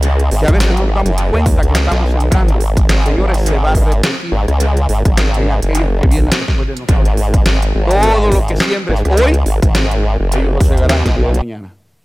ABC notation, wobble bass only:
X:1
M:4/4
L:1/16
Q:"Swing 16ths" 1/4=105
K:G#m
V:1 name="Wobble bass" clef=bass
C,,2 G,,, G,,,4 F,,,2 D,,2 C,,2 B,,,3 | G,,,4 G,,,2 G,,,6 z2 G,,, C,,- | C,,2 G,,, G,,,4 F,,,3 B,,,2 z4 | G,,,4 G,,,2 G,,,6 z2 G,,, C,,- |
C,,2 G,,, G,,,4 F,,,3 D,,3 B,,,3 |]